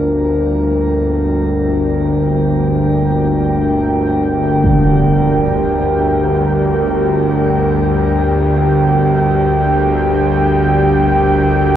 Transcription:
Already playing: G1 D2 D4 F4 G4 A#4 F5 G5
4.64 impact

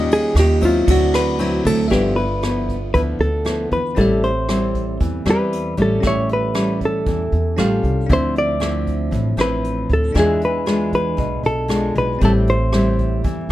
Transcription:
Already playing: D#2 D#3 G3 C#4 F4 G4 D#5
0.11 G#4, ride
0.35 D#2, cross-stick, ride
0.40 G4
0.61 F#3 C4 E4, kick, ride
0.65 F4
0.85 D2 D3 C4 E4 F#4, kick, ride
0.91 F#4 D5
1.14 B4, cross-stick, ride
1.39 F#3 C4 E4, ride
1.65 D2 A4, kick, ride
1.88 G1 G2 F3 B3 E4 G4 A4 B4 E5, kick, cross-stick, closed hi-hat
1.94 F4
2.16 B4, closed hi-hat
2.43 F3 B3 E4, cross-stick, closed hi-hat
2.69 kick, closed hi-hat
2.94 D2 D3 F3 B3 E4 B4, kick, closed hi-hat
3.19 D2 A4, closed hi-hat
3.45 F3 B3 E4, cross-stick, closed hi-hat
3.72 E2 B4, kick, closed hi-hat
3.95 A1 A2 G3 C4 E4 G4 A4, kick, closed hi-hat
3.99 A4 E5
4.23 C5, closed hi-hat
4.49 G3 C4 E4, cross-stick, closed hi-hat
4.75 kick, closed hi-hat
5.00 E2 E3, kick, closed hi-hat
5.26 E2 G3 C4 E4, cross-stick, closed hi-hat
5.30 B4
5.53 closed hi-hat
5.77 A1 G3 C#4 E4, kick, closed hi-hat
5.82 A4
6.00 A1 A2 C#4 G4, kick, cross-stick, closed hi-hat
6.05 A4 C#5 E5
6.29 closed hi-hat
6.33 B4
6.54 G3 C#4 E4, cross-stick, closed hi-hat
6.81 kick, closed hi-hat
6.85 A4
7.06 E2 E3, kick, closed hi-hat
7.32 E2, closed hi-hat
7.57 A1 G3 C#4 F4 G4 A4 F5, cross-stick, closed hi-hat
7.83 C2, kick, closed hi-hat
8.07 D2 D3 F3 C4 D4 E4, kick, closed hi-hat
8.12 C5 E5
8.36 D5, closed hi-hat
8.60 F3 C4 E4, cross-stick, closed hi-hat
8.87 kick, closed hi-hat
9.11 A1 A2, kick, closed hi-hat
9.37 A1 F3 C4 E4, cross-stick, closed hi-hat
9.41 B4
9.64 closed hi-hat
9.90 D2 A4, kick, closed hi-hat
10.12 E2 E3 G#3 D4 F4 G#5, kick, cross-stick, closed hi-hat
10.18 G#4 E5
10.41 B4, closed hi-hat
10.66 G#3 D4 F4, cross-stick, closed hi-hat
10.93 B4, kick, closed hi-hat
11.17 B1 B2, kick, closed hi-hat
11.43 B1 A4, closed hi-hat
11.68 G#3 D4 F4, cross-stick, closed hi-hat
11.95 B1 B4, kick, closed hi-hat
12.19 A1 A2 G3 C4 E4 G4, kick, closed hi-hat
12.23 A4 E5
12.47 C5, closed hi-hat
12.73 G3 C4 E4, cross-stick, closed hi-hat
12.99 kick, closed hi-hat
13.24 E2 E3, kick, closed hi-hat

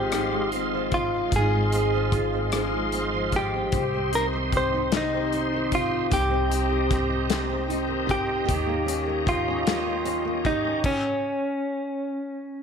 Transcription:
Already playing: G#1 G#2 F3 G#3 C4 F4 G4 D#5 F5 C6
0.12 G#2 F4, cross-stick, closed hi-hat
0.31 G#3
0.52 C4, closed hi-hat
0.74 F3
0.92 F4, kick, closed hi-hat
1.14 C4
1.32 G#1, kick, closed hi-hat
1.36 G#2 F4 G#4
1.53 G#3
1.72 C4, closed hi-hat
1.94 F3
2.12 F4, kick, cross-stick, closed hi-hat
2.34 C4
2.51 G#2 F4, cross-stick, closed hi-hat
2.74 G#3
2.92 C4, closed hi-hat
3.14 F3
3.32 F4, kick, closed hi-hat
3.36 G4
3.54 C4
3.72 C2 C3 G4 C5, kick, closed hi-hat
3.94 C4
4.13 D#4 A#4, closed hi-hat
4.33 D#3
4.52 G4, kick, closed hi-hat
4.57 C5
4.74 D#4
4.92 C3 G4, snare, closed hi-hat
4.97 D#4
5.14 C4
5.33 D#4, closed hi-hat
5.54 D#3
5.72 F4 G4, kick, closed hi-hat
5.91 D#4
6.11 C2 C3 G4 A#5, kick, closed hi-hat
6.31 C4
6.51 D#4, closed hi-hat
6.70 D#3
6.90 G4, kick, snare, closed hi-hat
7.10 D#4
7.30 C3 G4, snare, closed hi-hat
7.50 C4
7.68 D#4, closed hi-hat
7.87 D#3
8.07 G4, kick, closed hi-hat
8.11 G4
8.27 D#4
8.45 D#2 D#3 G4, kick, closed hi-hat
8.51 G4 C#5
8.66 A#3
8.86 C#4, closed hi-hat
9.06 A#3
9.26 F4 G4, kick, closed hi-hat
9.48 C#4
9.66 D#3 G4, snare, closed hi-hat
9.85 A#3
10.05 C#4, closed hi-hat
10.25 A#3
10.45 D#4 G4, kick, closed hi-hat
10.65 C#4
10.84 C#4, kick, crash

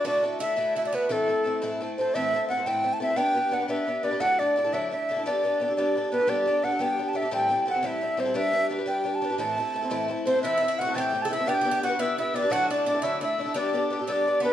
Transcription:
0.04 D3 A3 D4 E4 F#4 A4 D5
0.23 A3 E4 F#4 A4
0.39 A3 E4 F#4 A4 E5
0.56 D3 A3 E4 F#4 A4
0.76 A3 E4 F#4 A4 E5
0.85 D4 D5
0.92 A3 B3 E4 F#4 A4 B4
1.09 A2 E3 A3 C4 E4 A4
1.28 A3 C4 E4 A4
1.44 A3 C4 E4 A4
1.62 A2 E3 A3 C4 E4 A4
1.80 A3 C4 E4 A4
1.98 A3 C4 E4 A4 C5
2.15 A2 E3 A3 C4 E4 A4 E5
2.33 A3 C4 E4 A4
2.48 A3 C4 E4 A4 F#5
2.57 A3 C4 E4 A4
2.66 A2 E3 A3 C4 E4 A4 G5
2.83 A3 C4 E4 A4
2.94 A5
3.00 A3 C4 E4 A4 E5
3.08 A3 C4 E4 A4
3.16 B3 D4 G4 B4 G5
3.34 B3 D4 G4 B4
3.51 B3 D4 G4 B4 F#5
3.60 D4 G4 B4
3.68 B3 D4 G4 B4 E5
3.87 B3 D4 G4 B4
4.03 B3 D4 G4 B4 D5
4.11 D4 G4 B4
4.20 D3 F#3 A3 D4 E4 A4 F#5
4.39 A3 D4 E4 A4 D5
4.56 A3 D4 E4 A4
4.64 A3 D4 E4 A4
4.72 D3 F#3 A3 D4 E4 A4 E5
4.91 A3 D4 E4 A4 E5
5.09 A3 D4 E4 A4
5.16 A3 D4 E4 A4
5.25 G3 B3 D4 G4 A4 D5
5.43 B3 D4 G4 A4
5.60 B3 D4 G4 A4
5.68 D4 G4 A4
5.76 G3 B3 D4 G4 A4 D5
5.95 B3 D4 G4 A4
6.12 B3 D4 G4 A4 B4
6.19 D4 G4 A4
6.27 G3 B3 D4 G4 A4 D5
6.45 B3 D4 G4 A4
6.62 B3 D4 G4 A4 F#5
6.71 D4 G4 A4
6.79 G3 B3 D4 G4 A4 G5
6.98 B3 D4 G4 A4
7.09 A5
7.13 B3 D4 G4 A4 E5
7.22 D4 G4 A4
7.31 A2 E3 G3 C4 E4 A4 G5
7.49 G3 C4 E4 A4
7.66 G3 C4 E4 A4 F#5
7.74 G3 C4 E4 A4
7.82 A2 E3 G3 C4 E4 A4 E5
8.01 G3 C4 E4 A4
8.17 G3 C4 E4 A4 C5
8.25 G3 C4 E4 A4
8.34 G3 D4 G4 B4 E5
8.52 G3 D4 G4 B4
8.69 G3 D4 G4 B4
8.79 D4 G4 B4
8.86 G3 D4 G4 B4 G5
9.04 G3 D4 G4 B4
9.15 A5
9.21 G3 D4 G4 B4
9.29 D4 G4 B4
9.38 A2 E3 A3 C4 E4 A4 A5
9.57 A3 C4 E4 A4
9.74 A3 C4 E4 A4
9.82 A3 C4 E4 A4
9.90 A2 E3 A3 C4 E4 A4
10.08 A3 C4 E4 A4
10.26 A3 C4 E4 A4 C5 C6
10.34 A3 C4 E4 A4
10.42 A2 E3 A3 C4 E4 A4 E5 F#6
10.47 E6
10.58 E4
10.62 A3 C4 E4 A4
10.68 E4
10.79 A3 C4 E4 F#4 A4 F#5 F#6
10.86 A3 C4 E4 A4
10.94 A2 E3 A3 C4 E4 G4 A4 G5 A6
11.00 G6
11.13 A3 C4 E4 A4
11.22 A4 A5 A6
11.28 A3 C4 E4 A4 E5 E6
11.33 E4
11.38 A3 C4 E4 A4
11.46 B3 D4 G4 B4 G5 A6
11.54 G6
11.61 B3 G4
11.65 D4 G4 B4
11.71 G4
11.81 B3 D4 F#4 G4 B4 F#5 F#6
11.89 D4 G4 B4
11.99 B3 D4 E4 G4 B4 E5 E6
12.17 B3 D4 E4 G4 B4 E5 E6
12.34 B3 D4 G4 B4 D5 D6
12.42 D4 G4 B4
12.50 D3 F#3 A3 D4 E4 F#4 A4 F#5 A6
12.56 F#6
12.68 A3 D4 E4 A4 D5 D6
12.85 A3 D4 E4 A4 D5 D6
12.94 A3 D4 E4 A4
13.02 D3 F#3 A3 D4 E4 A4 E5 E6
13.21 A3 D4 E4 A4 E5 E6
13.38 A3 D4 E4 A4
13.46 A3 D4 E4 A4
13.54 G3 B3 D4 G4 A4 D5 E6
13.59 D6
13.73 B3 D4 G4 A4
13.90 B3 D4 G4 A4
13.99 D4 G4 A4
14.07 G3 B3 D4 G4 A4 D5 E6
14.12 D6
14.26 B3 D4 G4 A4
14.40 B3 D4 B4 B5
14.44 G4 A4

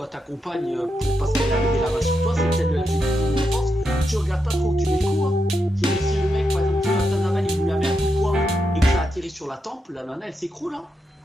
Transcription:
0.55 F4
0.89 G4
1.01 G1, kick, open hi-hat
1.05 G4
1.28 A4
1.35 snare, ride
1.40 A#4
1.51 G3 A#3 F4 A4
1.86 G1 A#4, open hi-hat
2.01 E2 B4, kick, open hi-hat
2.36 E3 B3 D4 G#4 B4
2.52 closed hi-hat
2.77 F#4
2.85 E2 G4, open hi-hat
3.00 A1 G3 C4 D#4, kick, open hi-hat
3.36 snare
3.51 closed hi-hat
3.85 C2 D3 A#3 C4 F#4, open hi-hat
4.01 D2, kick, open hi-hat
4.50 F4, closed hi-hat
4.85 F#4, open hi-hat
5.00 G2 G4, kick, open hi-hat
5.50 F4, closed hi-hat
5.84 G4, snare, ride
6.00 D2
6.50 closed hi-hat
6.83 G#2 G3 A#3 F4 A4, open hi-hat
6.99 G2, kick, open hi-hat
7.49 F2, closed hi-hat
7.83 snare, open hi-hat
7.98 D2, kick, open hi-hat
8.33 G3 A#3 F4 A4
8.48 F2, closed hi-hat
8.82 G1 G3 A#3 F4 G4 A4, kick, snare, crash

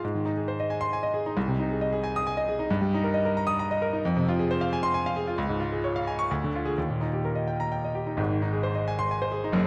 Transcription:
0.04 G#2
0.15 D#3
0.25 D#4
0.37 G#4
0.48 C5
0.60 D#5
0.70 G#5
0.81 C6
0.93 G#5
1.03 D#5
1.14 G#4
1.26 D#4
1.37 C2
1.48 C3
1.60 D#4
1.71 G#4
1.81 D#5
1.93 G#4
2.04 G#5
2.16 D#6
2.27 G#5
2.37 D#5
2.49 G#4
2.59 D#4
2.70 G2
2.81 G3
2.94 D#4
3.04 A#4
3.14 D#5
3.25 A#4
3.37 A#5
3.47 D#6
3.59 A#5
3.71 D#5
3.82 A#4
3.93 D#4
4.05 F2
4.17 C3
4.28 F4
4.39 G#4
4.51 C5
4.61 F5
4.73 G#5
4.83 C6
4.94 G#5
5.06 F5
5.16 G#4
5.27 F4
5.38 C#2
5.49 G#2
5.60 F4
5.72 G#4
5.84 C#5
5.96 F5
6.07 G#5
6.19 C#6
6.31 D2
6.44 D3
6.56 F4
6.65 G#4
6.78 D#2
6.90 A#2
7.01 D#4
7.13 G4
7.25 A#4
7.35 D#5
7.48 G5
7.60 A#5
7.72 G5
7.84 D#5
7.95 G4
8.07 D#4
8.17 G#1 G#2
8.30 D#3
8.42 D#4
8.53 G#4
8.63 C5
8.75 D#5
8.88 G#5
8.99 C6
9.11 G#5
9.22 C5
9.32 G#4
9.44 D#4
9.52 F#1 F#2

